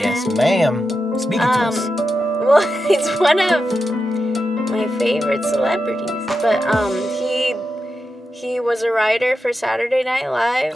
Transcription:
<<
  \new Staff \with { instrumentName = "Harp" } { \time 4/4 \key d \mixolydian \tempo 4 = 139 <b b'>8 <a a'>8 <b b'>4 <e' e''>8 <c' c''>8 <b b'>4 | <e' e''>8 <d' d''>8 <e' e''>4 <e' e''>8 <d' d''>8 <e' e''>4 | <b b'>8 <a a'>8 <b b'>4 <e' e''>8 <c' c''>8 <b b'>4 | <e' e''>8 <d' d''>8 <e' e''>4 <e' e''>8 <d' d''>8 <c' c''>8 b8~ |
b2. r4 | r1 | }
  \new DrumStaff \with { instrumentName = "Drums" } \drummode { \time 4/4 hh8 hh32 hh32 hh32 hh32 r4 hh8. hh16 r8 hh8 | hh8 hh16 hh16 r4 hh8. hh16 r16 hh16 hh8 | hh8 hh32 hh32 hh32 hh32 r4 hh8. hh16 r8 hh8 | hh8 hh16 hh16 r4 hh8 hc16 hh16 r16 hh16 <cymc bd>8 |
r4 r4 r4 r4 | r4 r4 r4 r4 | }
>>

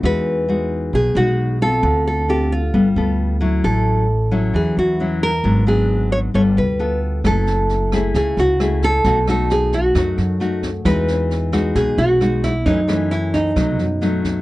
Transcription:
<<
  \new Staff \with { instrumentName = "Nylon-string guitar" } { \time 4/4 \key e \major \tempo 4 = 133 b'2 gis'8 fis'4 a'8~ | a'8 a'8 g'8 f'2 r8 | a'4. r8 gis'8 fis'4 ais'8~ | ais'8 gis'4 cis''8 cis''8 b'4 r8 |
a'2 gis'8 fis'4 a'8~ | a'8 a'8 gis'8 fis'2 r8 | b'2 gis'8 fis'4 e'8 | dis'4 e'8 dis'2 r8 | }
  \new Staff \with { instrumentName = "Nylon-string guitar" } { \time 4/4 \key e \major << { <gis dis' fis'>4 <gis dis' fis'>4 r8 <gis dis' fis'>4 <c' f' a'>8~ | <c' f' a'>4 <c' f' a'>8 r8 <b f' a'>8 <b f' a'>4 <fis cis' e'>8~ | <fis cis' e'>4 r8 <fis cis' e'>4. <fis cis' e'>8 r8 | <fis b d'>8 <fis b d'>4. <b f' a'>8 r8 <b f' a'>4 |
<a e'>4. <a e' gis'>4. <a e' gis'>4 | <a dis' fis'>8 <a dis' fis'>4. <a dis' fis'>4 <a dis' fis'>8 r8 | <gis dis' fis'>4. <gis dis' fis'>4. <gis dis' fis'>8 r8 | <e a cis'>8 <e a cis'>4. <fis a dis'>8 r8 <fis a dis'>4 | } \\ { e2 b,2 | d2 g2 | a,2 e2 | gis,2 g2 |
fis2 cis2 | b,2 fis,2 | e2 b,2 | fis,2 b,2 | } >> }
  \new Staff \with { instrumentName = "Upright bass" } { \clef bass \time 4/4 \key e \major e,2 b,,8 b,,4. | d,2 g,,8 d,4. | a,,2 e,8 e,4. | gis,,2 g,,8 d,4. |
fis,,2 cis,8 cis,4. | b,,2 fis,8 fis,4. | e,2 b,,8 b,,4. | fis,2 b,,8 fis,4. | }
  \new DrumStaff \with { instrumentName = "Drums" } \drummode { \time 4/4 r4 r4 r4 r4 | r4 r4 r4 r4 | r4 r4 r4 r4 | r4 r4 r4 r4 |
<bd ss sn>8 sn8 sn8 <bd ss sn>8 <bd sn>8 sn8 <ss sn>8 <bd sn>8 | <bd sn>8 <ss sn>8 sn8 <bd sn>8 <bd ss sn>8 sn8 sn8 <bd sn>8 | <bd ss sn>8 sn8 sn8 <bd ss sn>8 <bd sn>8 sn8 <ss sn>8 <bd sn>8 | <bd sn>8 <ss sn>8 sn8 <bd sn>8 <bd ss sn>8 sn8 sn8 <bd sn>8 | }
>>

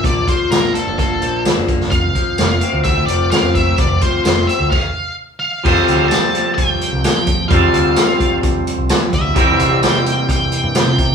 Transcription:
<<
  \new Staff \with { instrumentName = "Lead electric guitar" } { \time 4/4 \key f \major \tempo 4 = 129 d''8 c''8 bes'8 a'8 a'4 r4 | f''2 e''8 d''8 f''8 e''8 | d''8 c''8 c''8 e''8 f''4 r8 f''8~ | f''4 a''4 g''2 |
f''2 r4. e''8~ | e''4 g''4 g''2 | }
  \new Staff \with { instrumentName = "Clean electric guitar" } { \time 4/4 \key f \major r1 | r1 | r1 | <f g c' f' a'>1 |
<f g c' f' a'>1 | <c e g c' e' bes'>1 | }
  \new Staff \with { instrumentName = "Clean electric guitar" } { \time 4/4 \key f \major <bes, f bes d'>8 f8 bes8 d'8 bes8 f8 d'8 bes8 | f,8 f8 a8 c'8 a8 f8 c'8 a8 | f,8 f8 a8 c'8 r2 | <f g c' f' a'>1 |
<f g c' f' a'>1 | <c e g c' e' bes'>1 | }
  \new Staff \with { instrumentName = "Picked electric bass" } { \clef bass \time 4/4 \key f \major bes,,8 r8 bes,,8 r16 g,,8. bes,,8 r16 fis,,8. | f,,8 r8 f,,8 r16 d,8. f,,8 r16 f,8. | f,,8 r8 f,,8 r16 d,16 r2 | f,16 r16 d,8 r4. r16 c,16 r16 f16 f8 |
f,16 r16 d,8 r4. r16 c,16 r16 f16 d,8 | c,16 r16 bes,,8 r4. r16 g,16 r16 c16 c8 | }
  \new DrumStaff \with { instrumentName = "Drums" } \drummode { \time 4/4 <hh bd>8 <hh bd>8 <hh sn tamb>8 hh8 <hh bd>8 hh8 <hh sn tamb>8 <hh bd>16 sn16 | <hh bd>8 <hh bd>8 <hh sn tamb>8 hh8 <hh bd>8 hh8 <hh sn tamb>8 <hh bd>8 | <hh bd>8 <hh bd>8 <hh sn tamb>8 hh8 <cymc bd>4 r4 | <cymc bd>8 hh8 <hh sn tamb>8 hh8 <hh bd>8 hh8 <hh sn tamb>8 <hh bd>8 |
<hh bd>8 hh8 <hh sn tamb>8 <hh bd>8 <hh bd>8 hh8 <hh sn tamb>8 <hh bd>8 | <hh bd>8 hh8 <hh sn tamb>8 hh8 <hh bd>8 hh8 <hh sn tamb>8 <hh bd>8 | }
>>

